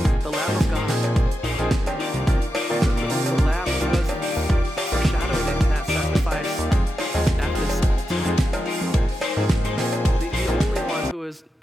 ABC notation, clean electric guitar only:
X:1
M:4/4
L:1/16
Q:"Swing 16ths" 1/4=108
K:Bbmix
V:1 name="Clean electric guitar"
z2 [EABc]2 z [EABc] z4 [EABc]2 z2 [EFBd]2- | [EFBd] z [EFBd]2 z [EFBd] z4 [EFBd]2 z2 [EFGd]2- | [EFGd] z [EFGf]2 z [EFGc] z4 [EFGd]2 z2 [EFGd]2 | z2 [EFAc]2 z [EFAc] z4 [EFAc]2 z2 [EFAB]2 |
z2 [EABc]2 z [EABc] z4 [EABc]2 z2 [EFBd]2 |]